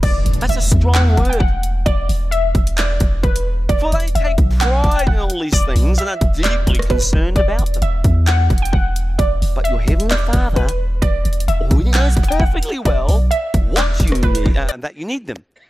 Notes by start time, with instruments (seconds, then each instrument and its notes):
0.03 808-style bass E1, synth pluck D5, kick, closed hi-hat, crash, impact
0.26 808-style bass E1, closed hi-hat
0.34 closed hi-hat
0.41 closed hi-hat
0.49 808-style bass E1, synth pluck E5, closed hi-hat
0.72 808-style bass E2, kick, closed hi-hat
0.95 synth pluck F#5, clap, closed hi-hat
1.17 808-style bass E1, kick, closed hi-hat
1.25 closed hi-hat
1.29 synth pluck G5, closed hi-hat
1.40 808-style bass E1, synth pluck F#5, kick
1.63 closed hi-hat
1.86 808-style bass E1, synth pluck D5, kick, closed hi-hat
2.09 808-style bass E1, open hi-hat
2.31 synth pluck E5, closed hi-hat
2.55 808-style bass E1, kick, closed hi-hat
2.67 closed hi-hat
2.78 synth pluck D5, clap, closed hi-hat
3.00 808-style bass E1, kick, closed hi-hat
3.23 808-style bass E1, synth pluck B4, kick, closed hi-hat
3.36 closed hi-hat
3.69 808-style bass E1, synth pluck D5, kick, closed hi-hat
3.92 808-style bass E1, closed hi-hat
4.00 closed hi-hat
4.08 closed hi-hat
4.15 808-style bass E1, synth pluck E5, closed hi-hat
4.38 808-style bass B1, kick, closed hi-hat
4.61 synth pluck F#5, clap, closed hi-hat
4.84 808-style bass E1, kick, closed hi-hat
4.92 closed hi-hat
4.96 synth pluck G5, closed hi-hat
5.07 808-style bass E1, synth pluck F#5, kick
5.30 closed hi-hat
5.53 808-style bass E1, synth pluck D5, kick, closed hi-hat
5.75 808-style bass B1, open hi-hat
5.98 synth pluck E5, closed hi-hat
6.21 808-style bass E1, kick, closed hi-hat
6.43 synth pluck D5, clap, closed hi-hat
6.67 808-style bass E1, kick, closed hi-hat
6.75 closed hi-hat
6.79 cross-stick, closed hi-hat
6.90 808-style bass E1, synth pluck B4, kick, closed hi-hat
7.02 closed hi-hat
7.13 808-style bass E1, kick
7.36 808-style bass E1, synth pluck D5, kick, closed hi-hat
7.59 808-style bass E1, closed hi-hat
7.66 closed hi-hat
7.74 closed hi-hat
7.82 808-style bass E1, synth pluck E5, closed hi-hat
8.04 808-style bass E2, kick, closed hi-hat
8.27 synth pluck F#5, clap, closed hi-hat
8.50 808-style bass E1, kick, closed hi-hat
8.58 closed hi-hat
8.62 synth pluck G5, closed hi-hat
8.73 808-style bass E1, synth pluck F#5, kick
8.96 closed hi-hat
9.19 808-style bass E1, synth pluck D5, kick, closed hi-hat
9.42 808-style bass E1, open hi-hat
9.64 synth pluck E5, closed hi-hat
9.88 808-style bass E1, kick, closed hi-hat
10.00 closed hi-hat
10.11 synth pluck D5, clap, closed hi-hat
10.33 808-style bass E1, kick, closed hi-hat
10.56 808-style bass E1, synth pluck B4, kick, closed hi-hat
10.69 closed hi-hat
11.02 808-style bass E1, synth pluck D5, kick, closed hi-hat
11.25 808-style bass E1, closed hi-hat
11.33 closed hi-hat
11.40 closed hi-hat
11.48 808-style bass E1, synth pluck E5, closed hi-hat
11.71 808-style bass B1, kick, closed hi-hat
11.94 synth pluck F#5, clap, closed hi-hat
12.17 808-style bass E1, kick, closed hi-hat
12.24 closed hi-hat
12.28 synth pluck G5, closed hi-hat
12.40 808-style bass E1, synth pluck F#5, kick
12.63 closed hi-hat
12.85 808-style bass E1, synth pluck D5, kick, closed hi-hat
13.08 808-style bass B1, open hi-hat
13.31 synth pluck E5, closed hi-hat
13.54 808-style bass E1, kick, closed hi-hat
13.76 synth pluck D5, clap, closed hi-hat
14.00 808-style bass E1, kick, closed hi-hat
14.07 closed hi-hat
14.12 cross-stick, closed hi-hat
14.23 808-style bass E1, synth pluck B4, kick, closed hi-hat
14.35 closed hi-hat
14.46 808-style bass E1, kick
14.69 synth pluck D5, closed hi-hat